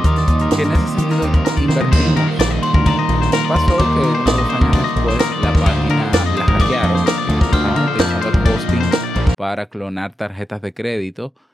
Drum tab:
CC |----------------|x-x-x-x-x-x-x-x-|x-x-x-x-x-x-x-x-|x-x-x-x-x-x-x-x-|
HH |xxxxxxxxxxxxxx--|----------------|----------------|----------------|
SD |-o--o----o--o-o-|----o------oo--o|----o------oo--o|----o------oo--o|
FT |---------------o|----------------|----------------|----------------|
BD |o-o---o----o-o--|o------oo------o|o------oo------o|o------oo------o|

CC |x-x-x-x-x-x-x-x-|
HH |----------------|
SD |----o------oo--o|
FT |----------------|
BD |o------oo------o|